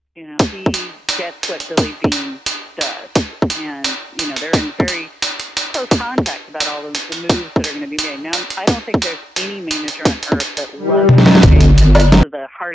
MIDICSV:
0, 0, Header, 1, 5, 480
1, 0, Start_track
1, 0, Tempo, 344828
1, 555, Time_signature, 4, 2, 24, 8
1, 17026, End_track
2, 0, Start_track
2, 0, Title_t, "Wobble bass"
2, 0, Program_c, 0, 39
2, 15916, Note_on_c, 0, 31, 103
2, 17026, Note_off_c, 0, 31, 0
2, 17026, End_track
3, 0, Start_track
3, 0, Title_t, "Sub drop"
3, 0, Program_c, 1, 103
3, 15914, Note_on_c, 1, 60, 78
3, 17026, Note_off_c, 1, 60, 0
3, 17026, End_track
4, 0, Start_track
4, 0, Title_t, "Swell"
4, 0, Program_c, 2, 103
4, 14953, Note_on_c, 2, 60, 72
4, 15914, Note_off_c, 2, 60, 0
4, 17026, End_track
5, 0, Start_track
5, 0, Title_t, "Drums"
5, 548, Note_on_c, 9, 42, 72
5, 553, Note_on_c, 9, 36, 109
5, 687, Note_off_c, 9, 42, 0
5, 692, Note_off_c, 9, 36, 0
5, 922, Note_on_c, 9, 36, 55
5, 1028, Note_on_c, 9, 42, 62
5, 1061, Note_off_c, 9, 36, 0
5, 1168, Note_off_c, 9, 42, 0
5, 1512, Note_on_c, 9, 42, 74
5, 1651, Note_off_c, 9, 42, 0
5, 1993, Note_on_c, 9, 42, 61
5, 2132, Note_off_c, 9, 42, 0
5, 2229, Note_on_c, 9, 42, 35
5, 2368, Note_off_c, 9, 42, 0
5, 2469, Note_on_c, 9, 42, 73
5, 2474, Note_on_c, 9, 36, 108
5, 2609, Note_off_c, 9, 42, 0
5, 2613, Note_off_c, 9, 36, 0
5, 2844, Note_on_c, 9, 36, 59
5, 2949, Note_on_c, 9, 42, 62
5, 2983, Note_off_c, 9, 36, 0
5, 3088, Note_off_c, 9, 42, 0
5, 3429, Note_on_c, 9, 42, 75
5, 3568, Note_off_c, 9, 42, 0
5, 3912, Note_on_c, 9, 42, 61
5, 4051, Note_off_c, 9, 42, 0
5, 4391, Note_on_c, 9, 42, 73
5, 4395, Note_on_c, 9, 36, 111
5, 4531, Note_off_c, 9, 42, 0
5, 4534, Note_off_c, 9, 36, 0
5, 4764, Note_on_c, 9, 36, 59
5, 4872, Note_on_c, 9, 42, 61
5, 4903, Note_off_c, 9, 36, 0
5, 5011, Note_off_c, 9, 42, 0
5, 5351, Note_on_c, 9, 42, 74
5, 5490, Note_off_c, 9, 42, 0
5, 5833, Note_on_c, 9, 42, 59
5, 5972, Note_off_c, 9, 42, 0
5, 6075, Note_on_c, 9, 42, 35
5, 6214, Note_off_c, 9, 42, 0
5, 6311, Note_on_c, 9, 36, 112
5, 6316, Note_on_c, 9, 42, 69
5, 6450, Note_off_c, 9, 36, 0
5, 6455, Note_off_c, 9, 42, 0
5, 6681, Note_on_c, 9, 36, 60
5, 6792, Note_on_c, 9, 42, 59
5, 6820, Note_off_c, 9, 36, 0
5, 6931, Note_off_c, 9, 42, 0
5, 7272, Note_on_c, 9, 42, 70
5, 7411, Note_off_c, 9, 42, 0
5, 7511, Note_on_c, 9, 42, 33
5, 7650, Note_off_c, 9, 42, 0
5, 7750, Note_on_c, 9, 42, 59
5, 7889, Note_off_c, 9, 42, 0
5, 7993, Note_on_c, 9, 42, 34
5, 8133, Note_off_c, 9, 42, 0
5, 8230, Note_on_c, 9, 42, 69
5, 8232, Note_on_c, 9, 36, 111
5, 8370, Note_off_c, 9, 42, 0
5, 8371, Note_off_c, 9, 36, 0
5, 8602, Note_on_c, 9, 36, 57
5, 8713, Note_on_c, 9, 42, 58
5, 8741, Note_off_c, 9, 36, 0
5, 8853, Note_off_c, 9, 42, 0
5, 9192, Note_on_c, 9, 42, 70
5, 9332, Note_off_c, 9, 42, 0
5, 9670, Note_on_c, 9, 42, 59
5, 9809, Note_off_c, 9, 42, 0
5, 9912, Note_on_c, 9, 42, 33
5, 10051, Note_off_c, 9, 42, 0
5, 10155, Note_on_c, 9, 36, 102
5, 10155, Note_on_c, 9, 42, 69
5, 10294, Note_off_c, 9, 36, 0
5, 10294, Note_off_c, 9, 42, 0
5, 10525, Note_on_c, 9, 36, 55
5, 10635, Note_on_c, 9, 42, 57
5, 10664, Note_off_c, 9, 36, 0
5, 10774, Note_off_c, 9, 42, 0
5, 11116, Note_on_c, 9, 42, 72
5, 11255, Note_off_c, 9, 42, 0
5, 11597, Note_on_c, 9, 42, 60
5, 11736, Note_off_c, 9, 42, 0
5, 11838, Note_on_c, 9, 42, 33
5, 11977, Note_off_c, 9, 42, 0
5, 12075, Note_on_c, 9, 36, 105
5, 12075, Note_on_c, 9, 42, 72
5, 12214, Note_off_c, 9, 36, 0
5, 12214, Note_off_c, 9, 42, 0
5, 12445, Note_on_c, 9, 36, 57
5, 12555, Note_on_c, 9, 42, 60
5, 12584, Note_off_c, 9, 36, 0
5, 12694, Note_off_c, 9, 42, 0
5, 13034, Note_on_c, 9, 42, 72
5, 13173, Note_off_c, 9, 42, 0
5, 13514, Note_on_c, 9, 42, 61
5, 13653, Note_off_c, 9, 42, 0
5, 13754, Note_on_c, 9, 42, 34
5, 13893, Note_off_c, 9, 42, 0
5, 13995, Note_on_c, 9, 36, 108
5, 13996, Note_on_c, 9, 42, 73
5, 14134, Note_off_c, 9, 36, 0
5, 14135, Note_off_c, 9, 42, 0
5, 14236, Note_on_c, 9, 42, 35
5, 14364, Note_on_c, 9, 36, 56
5, 14375, Note_off_c, 9, 42, 0
5, 14478, Note_on_c, 9, 42, 63
5, 14503, Note_off_c, 9, 36, 0
5, 14618, Note_off_c, 9, 42, 0
5, 14714, Note_on_c, 9, 42, 36
5, 14853, Note_off_c, 9, 42, 0
5, 15436, Note_on_c, 9, 48, 58
5, 15566, Note_on_c, 9, 38, 59
5, 15576, Note_off_c, 9, 48, 0
5, 15673, Note_off_c, 9, 38, 0
5, 15673, Note_on_c, 9, 38, 84
5, 15801, Note_off_c, 9, 38, 0
5, 15801, Note_on_c, 9, 38, 77
5, 15911, Note_on_c, 9, 42, 83
5, 15915, Note_on_c, 9, 36, 121
5, 15940, Note_off_c, 9, 38, 0
5, 16051, Note_off_c, 9, 42, 0
5, 16055, Note_off_c, 9, 36, 0
5, 16155, Note_on_c, 9, 42, 71
5, 16294, Note_off_c, 9, 42, 0
5, 16395, Note_on_c, 9, 42, 83
5, 16534, Note_off_c, 9, 42, 0
5, 16634, Note_on_c, 9, 42, 52
5, 16634, Note_on_c, 9, 77, 83
5, 16699, Note_off_c, 9, 42, 0
5, 16699, Note_on_c, 9, 42, 68
5, 16773, Note_off_c, 9, 77, 0
5, 16838, Note_off_c, 9, 42, 0
5, 16874, Note_on_c, 9, 38, 121
5, 16874, Note_on_c, 9, 42, 85
5, 17014, Note_off_c, 9, 38, 0
5, 17014, Note_off_c, 9, 42, 0
5, 17026, End_track
0, 0, End_of_file